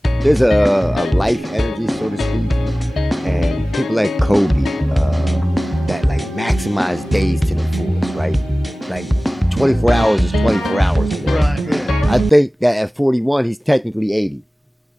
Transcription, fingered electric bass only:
\new Staff \with { instrumentName = "Fingered electric bass" } { \clef bass \time 4/4 \key bes \dorian \tempo 4 = 98 bes,,8. des,16 r16 bes,,16 r16 aes,,16 r4. aes,,16 a,,16 | bes,,8. des,16 r16 des,16 r16 aes,,16 r4 r16 des,16 r16 d,16 | ees,8. f,16 r16 ees,16 r16 des,16 r4. des,16 d,16 | ees,8. f,16 r16 f,16 r16 des,16 r4 r16 f,16 r16 a,,16 |
bes,,16 r8 des,16 r8 ees,16 r8 des,8 r8 des,16 aes,,16 a,,16 | }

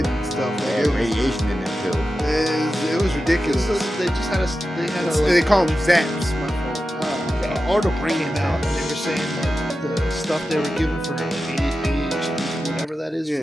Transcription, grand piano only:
<<
  \new Staff \with { instrumentName = "Grand piano" } { \time 4/4 \key gis \minor \tempo 4 = 112 << { r1 | r1 | r1 | r4. dis''8 fis''8 gis''8 ais''8 gis''8 |
ais'4 r8 <dis' dis''>8 <cis' cis''>8 <ais ais'>4 r8 | <b b'>4 r8 <e' e''>8 dis''8 <b b'>4 r8 | } \\ { <b dis' fis' gis'>4 <b dis' fis' gis'>4 <b dis' fis' gis'>4 <b dis' fis' ais'>4 | <b dis' fis' gis'>4 <b dis' fis' gis'>4 <b dis' fis' gis'>4 <b dis' fis' gis'>8 <ais dis' fis' ais'>8~ | <ais dis' fis' ais'>8. r16 <ais dis' fis' ais'>4 <ais dis' fis' ais'>4 <ais dis' fis' gis'>4 | <ais dis' fis' ais'>4 <ais dis' fis' ais'>4 <ais dis' fis' ais'>4 <ais dis' fis' cis''>4 |
r1 | r1 | } >> }
  \new Staff \with { instrumentName = "Grand piano" } { \clef bass \time 4/4 \key gis \minor gis,4. r2 r8 | gis,4. r2 r8 | r1 | r1 |
<gis ais e'>4. r2 <fis gis dis'>8 | r2 <fis gis dis'>8 r4. | }
>>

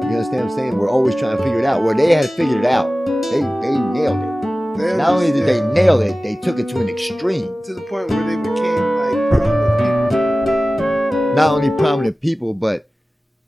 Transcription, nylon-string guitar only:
\new Staff \with { instrumentName = "Nylon-string guitar" } { \time 3/4 \key b \minor \tempo 4 = 89 << { d'8 a4 d'8 a'8 a8 | cis'16 e'16 b4 cis'16 e'16 e'8 b8 | d'8 a4 d'4. | fis'8 b8 ais'8 ais4 ais'8 |
<a d' a'>8 a'8 a8 d'4. | <a cis' g'>8 g'8 a8 cis'4 g'8 | } \\ { b,4 fis4 fis,4 | cis4 e4 g,4 | g,4 g4 a,8 g,8 | fis,4 fis,4 fis4 |
b,4 fis4 a,8 b,8 | cis4 e4 cis4 | } >> }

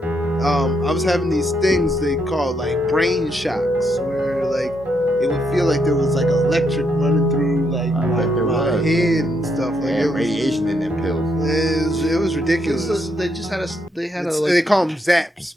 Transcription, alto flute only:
\new Staff \with { instrumentName = "Alto flute" } { \time 6/8 \key e \major \tempo 4. = 44 gis'4 fis'8 gis'4 fis'8 | a'4 b'8 cis''4 b'8 | gis'4 b'8 gis'4 r8 | fis'4 e'8 cis'4 dis'8 |
e'2~ e'8 r8 | }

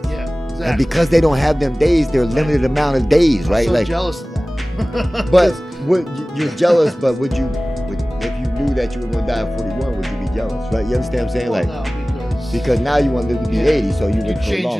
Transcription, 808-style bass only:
\new Staff \with { instrumentName = "808-style bass" } { \clef bass \time 4/4 \key e \major \tempo 4 = 132 e,,4. e,,4 dis,,8 e,,4 | e,,4. e,,4 e,,4 e,,8 | a,,4 r8 a,,4 a,,8 a,,4 | r1 |
e,,4. e,,4 dis,,8 e,,4 | e,,4. e,,4 e,,4 e,,8 | a,,4 r8 a,,4 a,,8 a,,4 | a,,4 cis,16 a,,16 gis,,4 e,8 a,,8 cis,8 | }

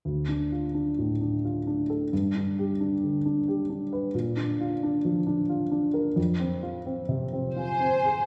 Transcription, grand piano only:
\new Staff \with { instrumentName = "Grand piano" } { \time 3/4 \key d \minor \tempo 4 = 88 \tuplet 3/2 { d,8 d'8 f'8 d'8 a,8 d'8 f'8 d'8 a'8 } | \tuplet 3/2 { g,8 d'8 g'8 d'8 d8 d'8 g'8 d'8 b'8 } | \tuplet 3/2 { bes,8 d'8 f'8 d'8 f8 d'8 f'8 d'8 bes'8 } | \tuplet 3/2 { f,8 c'8 f'8 c'8 c8 c'8 f'8 c'8 aes'8 } | }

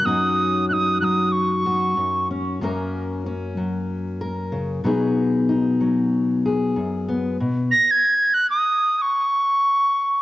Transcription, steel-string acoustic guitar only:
\new Staff \with { instrumentName = "Steel-string acoustic guitar" } { \time 4/4 \key b \lydian \tempo 4 = 94 << { <fis cis' dis' fis'>4 dis'4. fis'4 cis'8 | <fis ais cis' ais'>4 cis'4. ais'4 <fis b dis' gis'>8~ | <fis b dis' gis'>8 dis'4. gis'4 b8 r8 | r1 | } \\ { fis,4. fis4. fis,4 | fis,4. fis4. cis8 b,8~ | b,4 fis4. fis,4 b,8 | r1 | } >> }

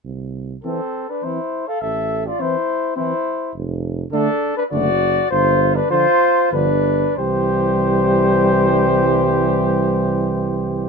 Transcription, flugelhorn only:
\new Staff \with { instrumentName = "Flugelhorn" } { \time 3/4 \key c \major \tempo 4 = 101 r4 c'8. d'16 e'8. a'16 | a'8. f'16 e'4 e'4 | r4 d'8. d'16 fis'4 | f'8. d'16 f'4 d'4 |
g'2.~ | g'2. | }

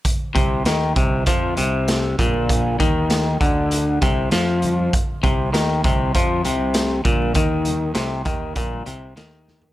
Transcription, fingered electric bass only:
\new Staff \with { instrumentName = "Fingered electric bass" } { \clef bass \time 4/4 \key c \minor \tempo 4 = 99 r8 c,8 ees,8 c,8 f,8 c,4 bes,,8~ | bes,,8 ees,4 d,4 c,8 f,4 | r8 c,8 ees,8 c,8 f,8 c,4 bes,,8 | ees,4 c,8 ees,8 bes,,8 c,8 ees,4 | }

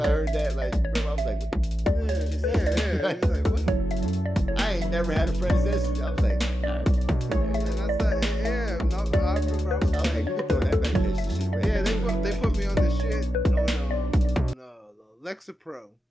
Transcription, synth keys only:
\new Staff \with { instrumentName = "Synth keys" } { \time 4/4 \key b \dorian \tempo 4 = 132 r1 | r1 | <fis cis' e' a'>8. <fis cis' e' a'>4 <fis cis' e' a'>8. <fis cis' e' b'>4. | <b, b d' cis''>8. <b, b d' cis''>4.~ <b, b d' cis''>16 <b, b d' d''>4. |
<a e' gis' cis''>8. <a e' gis' b'>4 <a e' gis' cis''>8. <a e' gis' cis''>4. | <d d' fis' cis''>8. <d d' fis' a'>4.~ <d d' fis' a'>16 <d d' fis' cis''>4. | <fis cis' e' a'>8. <fis cis' e' a'>4 <fis cis' e' a'>8. <fis cis' e' b'>4. | <b, b d' cis''>8. <b, b d' cis''>4.~ <b, b d' cis''>16 <b, b d' d''>4. | }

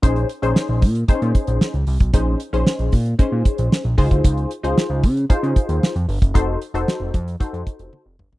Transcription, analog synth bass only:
\new Staff \with { instrumentName = "Analog synth bass" } { \clef bass \time 4/4 \key bes \minor \tempo 4 = 114 bes,,8 r16 bes,,16 r16 bes,,16 bes,8 bes,16 bes,16 r16 bes,,16 r16 des,16 c,16 ces,16 | bes,,8 r16 bes,,16 r16 bes,,16 bes,8 bes,16 bes,16 r16 bes,,16 r16 bes,,16 des,16 d,16 | des,8 r16 des,16 r16 des,16 des8 des16 des16 r16 ees,16 r16 f,16 g,,16 ges,,16 | f,,8 r16 f,,16 r16 f,,16 f,8 f,16 f,16 r16 f,,16 r16 f,,16 g,,16 ges,,16 | }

